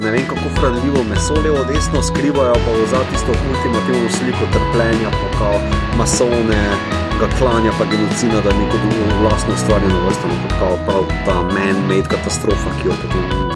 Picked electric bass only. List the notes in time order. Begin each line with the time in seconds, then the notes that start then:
Already playing: E3
0.37 E2
0.56 E2
0.77 E2
1.06 E2
1.16 E2
1.25 E2
1.35 G#2
1.45 E2
1.85 E2
1.95 E2
2.35 E2
2.55 F#2
2.74 A2
2.94 F#2
3.14 A2
3.25 E2
3.73 F#3
4.33 F#2
4.53 C#2
4.73 C#2
5.03 G#1
5.13 G#1
5.23 G#1
5.33 B1
5.43 C#2
5.82 G#1
5.92 C#2
6.32 D#2
6.52 E2
6.72 G#2
6.93 E2
7.12 G#2
7.21 C#2
7.71 E3
8.30 C2
8.51 B1
8.70 B1
9.00 F#2
9.11 F#2
9.20 F#2
9.30 A1
9.40 B1
9.81 F#2
9.90 B1
10.30 B1
10.50 E2
10.80 E2
11.00 D#2
11.30 E2
11.50 G#2
11.80 C#3
12.00 D#2
12.30 D#2
12.51 C#2
12.81 C#2
13.01 B1
13.31 C#2
13.51 E2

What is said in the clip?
ne vem kako hranljivo meso levo desno, skrivajo pa za tisto ultimativno sliko trpljenja, pa kao masovne ga klanja, pa genocida, da neko vlastno ustvarjeno vrsto, ne kot kao prav ta man-made katastrofa, ki jo potem